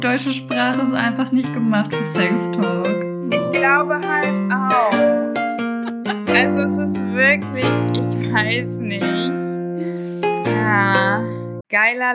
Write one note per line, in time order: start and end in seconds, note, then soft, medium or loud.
0.00 1.43 C3 medium
0.00 0.73 C4 soft
0.00 1.93 G4 soft
0.00 0.51 D5 medium
0.51 1.21 D#5 medium
0.74 2.12 C4 medium
1.44 1.92 D3 medium
1.92 2.15 D#3 medium
1.92 2.15 A#4 medium
2.15 4.23 F3 medium
2.15 2.62 A4 medium
2.62 2.84 A#4 medium
2.85 3.32 C5 medium
3.32 3.54 D5 medium
3.53 4.94 F4 medium
3.53 4.02 D#5 medium
4.03 4.24 G4 medium
4.23 4.70 G3 medium
4.23 4.69 C5 medium
4.70 4.92 A3 medium
4.70 4.91 D#5 loud
4.92 5.57 A#3 medium
4.92 5.58 D4 medium
4.92 6.26 G#4 medium
4.92 6.26 A#4 medium
4.92 5.35 D5 medium
5.36 5.58 F5 loud
5.59 6.05 A#3 medium
6.06 6.27 G#3 medium
6.27 6.94 G2 medium
6.27 7.62 D4 medium
6.27 7.62 F4 medium
6.27 7.62 B4 medium
6.27 7.65 F5 medium
6.95 7.42 G2 medium
7.42 7.61 G#2 medium
7.62 8.98 A#2 medium
7.62 9.00 F3 medium
7.62 8.98 D4 medium
7.62 8.99 G#4 medium
7.62 8.99 A#4 medium
9.01 10.44 F3 medium
9.01 10.43 C4 medium
9.01 10.44 D#4 medium
10.23 10.46 G#4 medium
10.45 11.61 A#2 medium
10.45 11.61 F3 soft
10.45 11.61 D4 soft
10.45 11.61 F4 soft
10.45 10.62 A#4 medium
10.95 11.61 C5 medium